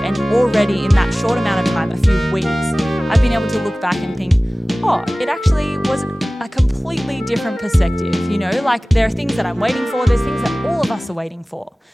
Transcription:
Already playing: C#2 F4
0.07 G4 D#5
0.15 G#3 C#4 F4 C#5, closed hi-hat
0.45 D#4 C5
0.54 G#3 C#4 F4 C#5, snare, closed hi-hat
0.69 C#4 A#4
0.77 C4 G#4
0.91 A#1 C#4 A#4, kick, closed hi-hat
1.13 F4 C#5
1.29 A#3 C#4 F4, closed hi-hat
1.35 C#5
1.66 A#3 C#4 F4, snare, closed hi-hat
2.04 D#2 D#4 A#4, kick, closed hi-hat
2.41 A#3 D#4 G4 A#4 F5, closed hi-hat
2.73 G4 D#5
2.78 A#3 D#4 G4, snare, closed hi-hat
2.82 C#5
3.01 D#4 C5
3.15 G#1, kick, closed hi-hat
3.53 C4 D#4 G#4, closed hi-hat
3.92 D2 C4 F4 A4, snare, closed hi-hat
4.15 C2
4.31 A#1, kick, closed hi-hat
4.70 A#3 D4 F4, snare, closed hi-hat
4.94 F4 A#4
5.05 A#3 D4 F4 A4, snare, closed hi-hat
5.14 A#4
5.35 A4
5.46 G1, kick, closed hi-hat
5.51 G4
5.84 B3 D4 G4, snare, closed hi-hat
6.21 B3 D4 G4, snare, closed hi-hat
6.58 C2, kick, closed hi-hat
6.97 C4 D#4 G4, snare, closed hi-hat
7.20 A4
7.29 A#4
7.36 C4 D#4 G4 C5, snare, closed hi-hat
7.57 A#4
7.74 F2 A4, kick, closed hi-hat
8.13 A3 C4 F4, snare, closed hi-hat
8.52 A3 C4 F4, snare, closed hi-hat
8.91 A#1, kick, closed hi-hat
9.29 A#3 D4 F4, snare, closed hi-hat
9.56 A3 F4
9.64 A#3 C4 A4
9.69 D4 F4 A#4, snare, closed hi-hat
9.90 C4 A4
10.07 C2 A#3 G4, kick, closed hi-hat
10.46 G3 C4 E4, snare, closed hi-hat
10.83 G3 C4 E4, snare, closed hi-hat

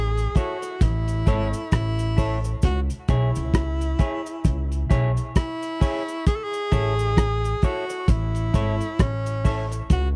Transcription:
Already playing: A1 G#4
0.17 closed hi-hat, cabasa
0.35 E4 F#4 A4 C#5, kick, closed hi-hat, cabasa
0.62 muted clean electric guitar stroke, closed hi-hat, cabasa
0.81 A1 E4, kick, closed hi-hat, cabasa
1.08 closed hi-hat, cabasa
1.26 G#1 E4 A4 C#5, kick, closed hi-hat, cabasa
1.53 closed hi-hat, cabasa
1.72 A1 E4, kick, cross-stick, closed hi-hat, cabasa
1.99 closed hi-hat, cabasa
2.17 E4 A4 C#5, kick, open hi-hat, cabasa
2.44 muted clean electric guitar stroke, closed hi-hat, cabasa
2.62 C#2 F#4, kick, closed hi-hat, cabasa
2.90 closed hi-hat, cabasa
3.08 B1 E4 G#4 C#5, kick, closed hi-hat, cabasa
3.35 C#2, closed hi-hat, cabasa
3.54 kick, cross-stick, closed hi-hat, cabasa
3.81 closed hi-hat, cabasa
3.99 E4 G#4 C#5, kick, closed hi-hat, cabasa
4.26 closed hi-hat, cabasa
4.45 C#2, kick, closed hi-hat, cabasa
4.72 closed hi-hat, cabasa
4.90 B1 E4 G#4 C#5, kick, closed hi-hat, cabasa
5.17 closed hi-hat, cabasa
5.36 E4, kick, cross-stick, closed hi-hat, cabasa
5.63 closed hi-hat, cabasa
5.80 E4 G#4 C#5, kick, open hi-hat, cabasa
6.08 closed hi-hat, cabasa
6.27 G#4, kick, closed hi-hat, cabasa
6.36 A4
6.44 G#4
6.53 closed hi-hat, cabasa
6.72 A1 E4 A4 C#5, kick, closed hi-hat, cabasa
6.99 closed hi-hat, cabasa
7.17 kick, cross-stick, closed hi-hat, cabasa
7.44 closed hi-hat, cabasa
7.62 E4 F#4 A4 C#5, kick, closed hi-hat, cabasa
7.90 muted clean electric guitar stroke, closed hi-hat, cabasa
8.08 A1 E4, kick, closed hi-hat, cabasa
8.35 closed hi-hat, cabasa
8.54 G#1 E4 A4 C#5, kick, closed hi-hat, cabasa
8.81 closed hi-hat, cabasa
8.99 A1 C#4, kick, cross-stick, closed hi-hat, cabasa
9.26 closed hi-hat, cabasa
9.44 E4 A4 C#5, kick, open hi-hat, cabasa
9.72 muted clean electric guitar stroke, closed hi-hat, cabasa
9.90 C#2 F#4, kick, closed hi-hat, cabasa

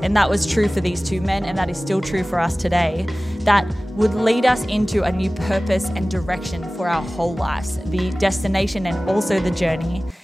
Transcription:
Already playing: C#3 E3 C#4 D#4 G4 A#5
0.02 D#2, kick, high conga, shaker
0.20 shaker
0.34 shaker
0.48 D#2 E3 C#4 D#4 A#4, high conga, shaker
0.64 cross-stick, low woodblock, shaker
0.82 shaker
0.94 D#2, shaker
1.11 high conga, shaker
1.25 kick, shaker
1.41 E3 C#4 D#4 G4, low woodblock, shaker
1.55 D#2 E3 C#4 D#4 A#4, kick, high conga, shaker
1.73 shaker
1.87 shaker
2.03 D#1, cross-stick, high conga, shaker
2.15 G#3 B3 D#4 F#4 B4, kick, low woodblock, shaker
2.34 low conga, shaker
2.47 D#2, kick, high conga, shaker
2.65 shaker
2.78 low woodblock, shaker
2.95 D#2, high conga, shaker
3.08 cross-stick, shaker
3.26 shaker
3.39 D#2, shaker
3.56 high conga, low woodblock, shaker
3.70 kick, shaker
3.88 shaker
3.99 D#2 G#3 B3 F#4 A#4, high conga, shaker
4.16 G#3 B3 F#4 A#4, low conga, shaker
4.31 low woodblock, shaker
4.48 D#1, cross-stick, high conga, low conga, shaker
4.62 kick, shaker
4.79 low conga, shaker
4.92 D#2, kick, high conga, shaker
5.09 low woodblock, shaker
5.24 shaker
5.38 D#2 G#3 B3 F#4 B4, high conga, shaker
5.53 cross-stick, shaker
5.72 shaker
5.84 D#2, low woodblock, shaker
6.01 high conga, shaker
6.15 kick, shaker
6.30 G#3 B3 F#4 A#4, shaker
6.45 D#2, kick, high conga, shaker
6.63 low woodblock, shaker
6.77 shaker
6.93 D#1, cross-stick, high conga, shaker
7.07 kick, shaker
7.24 low conga, shaker
7.37 C#2 C#4 F4, kick, high conga, low woodblock, shaker
7.55 shaker
7.69 shaker
7.85 C#2, high conga, shaker
7.98 cross-stick, shaker
8.15 low woodblock, shaker
8.29 C#2, shaker
8.46 high conga, shaker
8.60 kick, shaker
8.78 shaker
8.90 C#2 F3 C#4 D#4 B4, high conga, low woodblock, shaker
9.06 F3 C#4 D#4 B4, low conga, shaker
9.22 shaker
9.38 G#1, cross-stick, high conga, low conga, shaker
9.52 kick, shaker
9.69 low conga, low woodblock, shaker
9.82 B1 F#3 A3 F#4, high conga, shaker
10.00 shaker

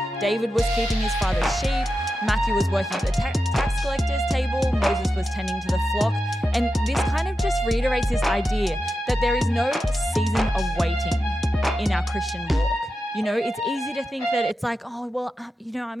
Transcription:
Already playing: C#3 C#4 F4 G#4 A#5, swell
0.16 G#5
0.58 F1 F5, closed hi-hat, downlifter
0.90 F1, closed hi-hat
1.01 G#5
1.22 F1, closed hi-hat
1.33 F1 D#5
1.43 F5, clap, closed hi-hat
1.54 C2
1.64 F1 F#5, closed hi-hat
1.86 G#5, closed hi-hat
1.97 F2
2.07 closed hi-hat
2.28 F1 A#5, closed hi-hat
2.60 F2, closed hi-hat
2.71 G#5
2.92 clap, closed hi-hat
2.99 F1 D#5, closed hi-hat
3.07 closed hi-hat
3.14 F5, closed hi-hat
3.24 F2
3.35 F2 A#5, closed hi-hat
3.46 closed hi-hat
3.56 F1 G#5, clap, closed hi-hat
3.67 F1
3.78 open hi-hat
3.99 C#2 F5, closed hi-hat
4.31 C#2, closed hi-hat
4.41 G#5
4.52 D#2
4.62 C#2, closed hi-hat
4.73 C#2 D#5
4.84 F5, clap, closed hi-hat
5.05 C#2 F#5, closed hi-hat
5.26 G#5, closed hi-hat
5.48 closed hi-hat
5.69 C#2 A#5, closed hi-hat
6.01 G#2, closed hi-hat
6.12 G#5
6.33 closed hi-hat
6.43 C#2 D#5
6.54 F5, closed hi-hat
6.75 C#2 A#5, closed hi-hat
6.86 closed hi-hat
6.96 C#2 G#5, clap, closed hi-hat
7.07 C#2
7.18 closed hi-hat
7.39 F1 F5, closed hi-hat
7.71 F1, closed hi-hat
7.82 G#5
8.03 F1, closed hi-hat
8.14 F1 D#5
8.24 F5, clap, closed hi-hat
8.35 C2
8.45 F1 F#5, closed hi-hat
8.67 G#5, closed hi-hat
8.78 F2
8.88 closed hi-hat
9.09 F1 A#5, closed hi-hat
9.41 F2, closed hi-hat
9.52 G#5
9.73 clap, closed hi-hat
9.80 F1 D#5, closed hi-hat
9.87 closed hi-hat
9.95 F5, closed hi-hat
10.05 F2
10.15 F2 A#5, closed hi-hat
10.27 closed hi-hat
10.37 F1 G#5, clap, closed hi-hat
10.48 F1
10.58 open hi-hat
10.80 C#2 F5, closed hi-hat
11.12 C#2, closed hi-hat
11.22 G#5
11.33 D#2
11.43 C#2, closed hi-hat
11.54 C#2 D#5
11.65 F5, clap, closed hi-hat
11.86 C#2 F#5, closed hi-hat
12.07 G#5, closed hi-hat
12.29 closed hi-hat
12.50 A#5, kick, snare
12.93 G#5
13.24 D#5
13.35 F5
13.56 A#5
13.78 G#5
14.20 F5

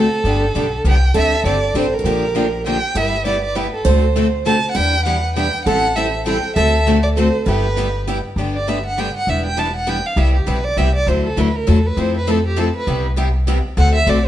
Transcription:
Already playing: A4
0.24 G1 D3 G3 B3 D4 G4
0.55 B1 D3 G3 B3 D4 G4
0.84 C2 D3 G3 B3 D4 G4
0.89 G5
1.14 D2 D3 G3 C4 D4 G4 A4 E5
1.44 G1 D3 G3 C4 D4 G4 D5
1.74 A1 D3 G3 C4 D4 G4 C5
1.94 A#4
1.99 F#4
2.04 A#1 D3 F3 A#3 D4 G4
2.35 D3 F3 A#3 D4 G4
2.66 D3 F3 A#3 D4 G4 G5
2.95 G1 G3 B3 E4 G4 B4 E5
3.25 G3 B3 E4 G4 D5
3.44 D5
3.55 G3 B3 E4 G4 B4
3.74 A4
3.85 D2 D3 A3 C4 F#4 A4 C5
4.16 D3 A3 C4 F#4 A4
4.46 D3 A3 C4 F#4 A4 A5
4.71 F#5
4.75 E2 E3 G3 B3 D4 E4 G4 B4 G5
5.05 E3 G3 B3 D4 E4 G4 B4 F#5
5.36 E3 G3 B3 D4 E4 G4 B4 G5
5.65 A1 E3 G3 C4 E4 A4 F#5
5.96 E3 G3 C4 E4 A4 E5
6.26 E3 G3 C4 E4 A4 G5
6.56 D2 D3 A3 C4 F#4 A4 E5
6.87 D3 A3 C4 F#4 A4
7.03 D5
7.17 D3 A3 C4 F#4 A4 C5
7.46 G1 G3 B3 E4 G4 B4
7.77 G3 B3 E4 G4
8.08 G3 B3 E4 G4
8.36 G1 D3 G3 B3 D4 G4
8.56 D5
8.67 D3 G3 B3 D4 G4 E5
8.86 F#5
8.98 D3 G3 B3 D4 G4 G5
9.17 F#5
9.27 E1 E3 G3 B3 D4 E4 G4 B4 E5
9.46 G5
9.57 E3 G3 B3 D4 E4 G4 B4 A5
9.76 F#5
9.87 E3 G3 B3 D4 E4 G4 B4 G5
10.06 F5
10.16 C2 C3 G3 B3 E4 G4 E5
10.35 G4
10.47 B1 C3 G3 B3 E4 G4 B4
10.65 D5
10.77 C2 C3 G3 B3 E4 G4 E5
10.95 D5
11.06 D2 D3 F#3 A3 E4 F#4 A4 C5
11.27 A4
11.37 D2 D3 F#3 A3 E4 F#4 A4 B4
11.56 A#4
11.67 E2 D3 F#3 A3 E4 F#4 A4
11.86 B4
11.97 F2 F3 A3 C4 E4 A4 C5
12.17 B4
12.27 F3 A3 C4 E4 A4
12.47 G4
12.56 F3 A3 C4 E4 A4
12.76 B4
12.87 C2 C3 G3 B3 E4 G4
13.16 C3 G3 B3 E4 G4
13.47 C3 G3 B3 E4 G4
13.77 D2 D3 A3 C4 F#4 A4 F#5
13.95 E5
14.07 B1 D3 A3 C4 F#4 A4 D5

